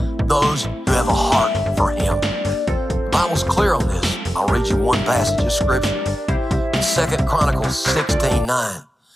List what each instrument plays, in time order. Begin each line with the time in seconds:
Already playing: analog polysynth A3 C4 E4
0.19 fm bass A1, kick
0.42 fm bass C2, snare
0.65 fm bass A1
0.87 fm bass G1, analog polysynth A#3 D4 G4, soft synth lead G4, kick, closed hi-hat, crash
1.09 fm bass G1, kick, closed hi-hat
1.32 fm bass G1, soft synth lead E5, snare, closed hi-hat
1.55 fm bass G1, open hi-hat
1.66 fm bass G1
1.77 fm bass G1, soft synth lead D5, kick, closed hi-hat
2.00 fm bass G1, kick, closed hi-hat
2.11 fm bass G1
2.22 fm bass G1, snare, closed hi-hat
2.45 fm bass G1, open hi-hat
2.67 fm bass F1, analog polysynth C4 F4 A4, soft synth lead C5, kick, closed hi-hat
2.90 fm bass F1, kick, closed hi-hat
3.12 fm bass F1, snare, closed hi-hat
3.35 fm bass F1, open hi-hat
3.46 fm bass F1
3.57 fm bass F1, kick, closed hi-hat
3.80 fm bass F1, kick, closed hi-hat
3.92 fm bass F1
4.03 fm bass F1, snare, closed hi-hat
4.25 fm bass F1, open hi-hat
4.48 fm bass G1, analog polysynth D4 G4 A#4, soft synth lead G4, kick, closed hi-hat
4.70 fm bass G1, kick, closed hi-hat
4.93 fm bass G1, soft synth lead E5, snare, closed hi-hat
5.16 fm bass G1, open hi-hat
5.27 fm bass G1
5.38 fm bass G1, soft synth lead D5, kick, closed hi-hat
5.61 fm bass G1, kick, closed hi-hat
5.72 fm bass G1
5.83 fm bass G1, snare, closed hi-hat
6.06 fm bass G1, open hi-hat
6.28 fm bass C2, analog polysynth E4 G4 C5, soft synth lead E5, kick, closed hi-hat
6.51 fm bass C2, kick, closed hi-hat
6.73 fm bass C2, snare, closed hi-hat
6.96 fm bass C2, closed hi-hat
7.07 fm bass C2
7.18 fm bass C2, kick, closed hi-hat
7.41 fm bass C2, kick, closed hi-hat
7.52 fm bass C2
7.64 fm bass C2, clap, closed hi-hat
7.86 fm bass C2, soft synth lead C5, clap, open hi-hat
7.98 clap
8.09 fm bass D2, analog polysynth F4 A4 D5, soft synth lead D5, kick, closed hi-hat
8.31 fm bass D2, kick, closed hi-hat